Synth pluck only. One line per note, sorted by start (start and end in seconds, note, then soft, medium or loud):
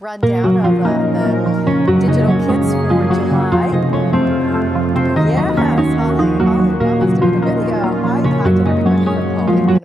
0.23 1.26 A#2 medium
0.44 1.46 C#3 medium
0.64 1.45 F3 medium
0.85 1.25 A#3 medium
1.26 1.87 A#3 medium
1.46 1.87 F3 medium
1.67 1.87 C#3 medium
1.88 2.90 F#2 loud
2.08 3.11 C#3 medium
2.28 3.09 F#3 medium
2.49 2.89 G#3 medium
2.90 3.52 G#3 medium
3.10 3.51 F#3 medium
3.31 3.52 C#3 medium
3.52 4.54 F2 loud
3.72 4.75 C3 medium
3.93 4.74 F3 medium
4.13 4.53 A3 medium
4.54 5.16 A3 medium
4.75 5.16 F3 medium
4.95 5.16 C3 medium
5.16 6.19 D#3 loud
5.37 6.40 F#3 medium
5.57 6.39 A#3 medium
5.78 6.18 D#4 medium
6.19 6.81 D#4 medium
6.40 6.81 A#3 medium
6.59 6.80 F#3 medium
6.80 7.83 A#2 loud
7.01 8.04 C#3 medium
7.22 8.02 F3 medium
7.42 7.83 A#3 medium
7.84 8.45 A#3 medium
8.04 8.45 F3 medium
8.24 8.45 C#3 medium
8.45 9.48 F#2 loud
8.65 9.68 C#3 medium
8.85 9.66 F#3 medium
9.06 9.46 G#3 medium
9.48 9.79 G#3 medium
9.68 9.79 F#3 medium